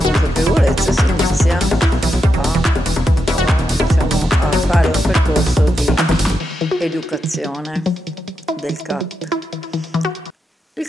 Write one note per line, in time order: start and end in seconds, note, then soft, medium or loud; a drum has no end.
0.05 0.12 E1 medium
0.05 0.09 F#4 loud
0.05 closed hi-hat medium
0.15 kick loud
0.15 clap loud
0.15 closed hi-hat medium
0.15 high bongo medium
0.25 0.33 E1 medium
0.25 closed hi-hat soft
0.36 0.43 E1 loud
0.36 open hi-hat loud
0.36 ride medium
0.36 high bongo soft
0.46 0.53 E1 medium
0.46 0.56 E4 medium
0.46 closed hi-hat medium
0.57 0.61 E3 medium
0.57 kick loud
0.57 closed hi-hat medium
0.67 0.74 E1 medium
0.67 0.74 E3 medium
0.67 closed hi-hat medium
0.67 high bongo medium
0.78 0.85 E1 loud
0.78 0.85 G3 medium
0.78 open hi-hat loud
0.78 ride medium
0.88 0.95 E1 medium
0.88 closed hi-hat medium
0.88 high bongo soft
0.98 kick loud
0.98 clap loud
0.98 closed hi-hat medium
1.09 1.16 G1 medium
1.09 1.18 F#3 medium
1.09 closed hi-hat medium
1.19 1.26 G1 loud
1.19 1.24 F#3 loud
1.19 open hi-hat loud
1.19 ride medium
1.19 high bongo medium
1.30 1.37 G1 medium
1.30 closed hi-hat medium
1.40 1.44 E3 medium
1.40 kick loud
1.40 closed hi-hat medium
1.40 high bongo soft
1.50 1.58 E2 medium
1.50 clap soft
1.50 closed hi-hat medium
1.61 1.68 A1 loud
1.61 1.68 G3 medium
1.61 open hi-hat loud
1.61 ride medium
1.71 1.78 A1 medium
1.71 closed hi-hat medium
1.71 high bongo medium
1.82 1.86 E4 loud
1.82 kick loud
1.82 clap loud
1.82 closed hi-hat medium
1.92 1.99 B1 medium
1.92 closed hi-hat medium
1.92 high bongo soft
2.03 2.10 B1 loud
2.03 2.10 E3 medium
2.03 open hi-hat loud
2.03 ride medium
2.13 2.20 B1 medium
2.13 open hi-hat medium
2.23 2.31 G3 medium
2.23 kick loud
2.23 closed hi-hat medium
2.23 high bongo medium
2.34 2.41 E1 medium
2.34 2.41 F#3 medium
2.34 closed hi-hat medium
2.44 2.51 E1 loud
2.44 open hi-hat loud
2.44 ride medium
2.44 high bongo soft
2.55 2.62 E1 loud
2.55 2.62 E3 medium
2.55 closed hi-hat medium
2.65 2.69 E4 loud
2.65 kick loud
2.65 clap loud
2.65 closed hi-hat medium
2.75 2.83 E1 medium
2.75 closed hi-hat medium
2.75 high bongo medium
2.86 2.93 E1 loud
2.86 2.93 E3 medium
2.86 open hi-hat loud
2.86 ride medium
2.96 3.03 E1 medium
2.96 closed hi-hat medium
2.96 high bongo soft
3.07 3.14 E3 medium
3.07 kick loud
3.07 closed hi-hat medium
3.17 3.24 E1 medium
3.17 closed hi-hat medium
3.28 3.35 E1 loud
3.28 3.35 E3 loud
3.28 open hi-hat loud
3.28 ride medium
3.28 high bongo medium
3.38 3.45 E1 medium
3.38 3.42 F#4 loud
3.38 closed hi-hat medium
3.48 kick loud
3.48 clap loud
3.48 closed hi-hat medium
3.48 high bongo soft
3.59 3.66 E1 medium
3.59 closed hi-hat medium
3.69 3.76 E1 loud
3.69 open hi-hat loud
3.69 ride medium
3.80 3.87 E1 loud
3.80 3.90 E4 medium
3.80 closed hi-hat medium
3.80 high bongo medium
3.90 3.94 E3 medium
3.90 kick loud
3.90 closed hi-hat medium
4.00 4.08 E1 medium
4.00 4.08 E3 medium
4.00 closed hi-hat medium
4.00 high bongo soft
4.11 4.18 E1 loud
4.11 4.18 G3 medium
4.11 open hi-hat loud
4.11 ride medium
4.21 4.28 E1 loud
4.21 closed hi-hat medium
4.32 kick loud
4.32 clap loud
4.32 closed hi-hat medium
4.32 high bongo medium
4.42 4.49 G1 medium
4.42 4.51 F#3 medium
4.42 closed hi-hat medium
4.53 4.60 G1 loud
4.53 4.57 F#3 loud
4.53 open hi-hat loud
4.53 ride medium
4.53 high bongo soft
4.63 4.70 G1 medium
4.63 closed hi-hat medium
4.73 4.78 E3 medium
4.73 kick loud
4.73 closed hi-hat medium
4.84 4.91 E2 medium
4.84 clap soft
4.84 closed hi-hat medium
4.84 high bongo medium
4.94 5.01 A1 loud
4.94 5.01 G3 medium
4.94 open hi-hat loud
4.94 ride medium
5.05 5.12 A1 medium
5.05 closed hi-hat medium
5.05 high bongo soft
5.15 5.19 E4 loud
5.15 kick loud
5.15 clap loud
5.15 closed hi-hat medium
5.25 5.33 B1 medium
5.25 closed hi-hat medium
5.36 5.43 B1 loud
5.36 5.43 E3 medium
5.36 open hi-hat loud
5.36 ride medium
5.36 high bongo medium
5.46 5.53 B1 loud
5.46 open hi-hat medium
5.57 5.64 G3 medium
5.57 kick loud
5.57 closed hi-hat medium
5.57 high bongo soft
5.67 5.74 B1 medium
5.67 5.74 F#3 medium
5.67 closed hi-hat medium
5.78 5.85 B1 loud
5.78 open hi-hat loud
5.78 ride medium
5.88 5.95 B1 loud
5.88 5.98 F#3 medium
5.88 high bongo medium
5.98 6.03 E3 loud
5.98 snare medium
5.98 clap loud
5.98 closed hi-hat medium
6.09 6.16 G1 medium
6.09 6.16 E3 loud
6.09 snare medium
6.09 closed hi-hat medium
6.09 high bongo soft
6.19 6.26 G1 loud
6.19 6.29 E3 medium
6.19 open hi-hat loud
6.19 ride medium
6.26 6.37 G1 medium
6.26 snare loud
6.26 closed hi-hat medium
6.40 6.47 E3 medium
6.40 closed hi-hat medium
6.40 crash medium
6.51 closed hi-hat medium
6.61 6.68 E3 loud
6.61 closed hi-hat medium
6.71 6.76 F#4 loud
6.71 closed hi-hat medium
6.82 closed hi-hat medium
6.92 closed hi-hat medium
7.03 closed hi-hat medium
7.13 7.23 E4 medium
7.13 closed hi-hat medium
7.23 7.28 E3 medium
7.23 closed hi-hat medium
7.34 7.41 E3 medium
7.34 closed hi-hat medium
7.44 7.51 G3 medium
7.44 closed hi-hat medium
7.55 closed hi-hat medium
7.65 closed hi-hat medium
7.75 7.85 F#3 medium
7.75 closed hi-hat medium
7.86 7.90 F#3 loud
7.86 closed hi-hat medium
7.96 closed hi-hat medium
8.07 8.11 E3 medium
8.07 closed hi-hat medium
8.17 closed hi-hat medium
8.28 8.35 G3 medium
8.28 closed hi-hat medium
8.38 closed hi-hat medium
8.48 8.53 E4 loud
8.48 closed hi-hat medium
8.59 closed hi-hat soft
8.69 8.76 E3 medium
8.69 closed hi-hat medium
8.80 closed hi-hat medium
8.90 8.97 G3 medium
8.90 closed hi-hat medium
9.00 9.08 F#3 medium
9.00 closed hi-hat medium
9.11 closed hi-hat medium
9.21 9.29 E3 medium
9.21 closed hi-hat medium
9.32 9.36 E4 loud
9.32 closed hi-hat medium
9.42 closed hi-hat medium
9.53 9.60 E3 medium
9.53 closed hi-hat medium
9.63 closed hi-hat medium
9.73 9.81 E3 medium
9.73 closed hi-hat medium
9.84 closed hi-hat soft
9.94 10.01 E3 loud
9.94 closed hi-hat medium
10.05 10.09 F#4 loud
10.05 closed hi-hat soft
10.15 closed hi-hat medium
10.25 closed hi-hat soft